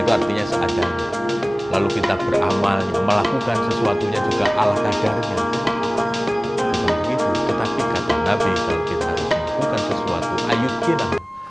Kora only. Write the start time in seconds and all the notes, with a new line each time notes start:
Already playing: A#3 C4 D#4 G#4
0.21 A#3
0.52 A#3
0.82 A#3
1.13 A#3
1.43 G#4
1.73 F4
2.03 F4
2.19 F4
2.34 G#3
2.50 A#3
2.64 A#3
2.94 A#3
3.25 A#3
3.55 A#3
3.85 G#4
4.15 C4
4.46 D#4
4.76 A#3
5.07 A#3
5.37 A#3
5.68 A#3
5.98 A#3
6.28 G#4
6.59 C4
6.89 D#4
7.20 A#3
7.49 A#3
7.80 A#3
8.10 A#3
8.40 A#3
8.70 G#4
9.01 C4
9.31 D#4
9.61 A#3
9.91 A#3
10.22 A#3
10.52 A#3
10.82 A#3
11.12 G#4